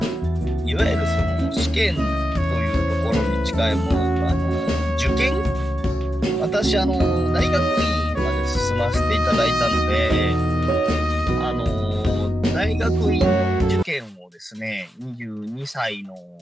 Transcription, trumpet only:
0, 0, Header, 1, 2, 480
1, 0, Start_track
1, 0, Tempo, 776197
1, 498, Time_signature, 4, 2, 24, 8
1, 8551, End_track
2, 0, Start_track
2, 0, Title_t, "Trumpet"
2, 0, Program_c, 0, 56
2, 0, Note_on_c, 0, 64, 73
2, 230, Note_off_c, 0, 64, 0
2, 504, Note_on_c, 0, 76, 100
2, 956, Note_off_c, 0, 76, 0
2, 1222, Note_on_c, 0, 75, 87
2, 1467, Note_on_c, 0, 73, 97
2, 1476, Note_off_c, 0, 75, 0
2, 1941, Note_off_c, 0, 73, 0
2, 1948, Note_on_c, 0, 71, 82
2, 2187, Note_on_c, 0, 69, 79
2, 2196, Note_off_c, 0, 71, 0
2, 2436, Note_on_c, 0, 66, 83
2, 2446, Note_off_c, 0, 69, 0
2, 2673, Note_on_c, 0, 73, 84
2, 2683, Note_off_c, 0, 66, 0
2, 4102, Note_off_c, 0, 73, 0
2, 4331, Note_on_c, 0, 75, 114
2, 5027, Note_off_c, 0, 75, 0
2, 5041, Note_on_c, 0, 73, 91
2, 5270, Note_off_c, 0, 73, 0
2, 5288, Note_on_c, 0, 71, 94
2, 5530, Note_on_c, 0, 75, 116
2, 5539, Note_off_c, 0, 71, 0
2, 6246, Note_off_c, 0, 75, 0
2, 6250, Note_on_c, 0, 75, 98
2, 7668, Note_off_c, 0, 75, 0
2, 8187, Note_on_c, 0, 66, 92
2, 8405, Note_off_c, 0, 66, 0
2, 8419, Note_on_c, 0, 69, 87
2, 8551, Note_off_c, 0, 69, 0
2, 8551, End_track
0, 0, End_of_file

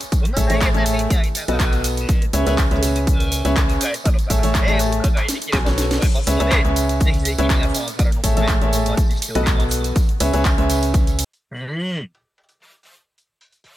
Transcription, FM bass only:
0, 0, Header, 1, 2, 480
1, 0, Start_track
1, 0, Key_signature, 4, "minor"
1, 0, Tempo, 491803
1, 119, Time_signature, 4, 2, 24, 8
1, 10976, End_track
2, 0, Start_track
2, 0, Title_t, "FM bass"
2, 0, Program_c, 0, 39
2, 358, Note_on_c, 0, 33, 93
2, 461, Note_off_c, 0, 33, 0
2, 487, Note_on_c, 0, 33, 91
2, 702, Note_off_c, 0, 33, 0
2, 727, Note_on_c, 0, 33, 97
2, 1043, Note_off_c, 0, 33, 0
2, 1446, Note_on_c, 0, 35, 90
2, 2003, Note_off_c, 0, 35, 0
2, 2277, Note_on_c, 0, 37, 97
2, 2381, Note_off_c, 0, 37, 0
2, 2406, Note_on_c, 0, 37, 90
2, 2621, Note_off_c, 0, 37, 0
2, 2646, Note_on_c, 0, 37, 93
2, 3341, Note_off_c, 0, 37, 0
2, 3366, Note_on_c, 0, 37, 89
2, 3682, Note_off_c, 0, 37, 0
2, 4198, Note_on_c, 0, 33, 93
2, 4301, Note_off_c, 0, 33, 0
2, 4327, Note_on_c, 0, 33, 94
2, 4541, Note_off_c, 0, 33, 0
2, 4567, Note_on_c, 0, 33, 99
2, 4883, Note_off_c, 0, 33, 0
2, 5398, Note_on_c, 0, 35, 96
2, 5502, Note_off_c, 0, 35, 0
2, 5527, Note_on_c, 0, 35, 98
2, 5843, Note_off_c, 0, 35, 0
2, 6119, Note_on_c, 0, 37, 99
2, 6222, Note_off_c, 0, 37, 0
2, 6248, Note_on_c, 0, 37, 90
2, 6462, Note_off_c, 0, 37, 0
2, 6487, Note_on_c, 0, 37, 93
2, 7182, Note_off_c, 0, 37, 0
2, 7207, Note_on_c, 0, 37, 88
2, 7523, Note_off_c, 0, 37, 0
2, 8039, Note_on_c, 0, 33, 92
2, 8142, Note_off_c, 0, 33, 0
2, 8168, Note_on_c, 0, 33, 95
2, 8382, Note_off_c, 0, 33, 0
2, 8407, Note_on_c, 0, 33, 101
2, 8723, Note_off_c, 0, 33, 0
2, 9127, Note_on_c, 0, 35, 91
2, 9683, Note_off_c, 0, 35, 0
2, 9959, Note_on_c, 0, 37, 92
2, 10062, Note_off_c, 0, 37, 0
2, 10087, Note_on_c, 0, 37, 92
2, 10301, Note_off_c, 0, 37, 0
2, 10327, Note_on_c, 0, 37, 100
2, 10976, Note_off_c, 0, 37, 0
2, 10976, End_track
0, 0, End_of_file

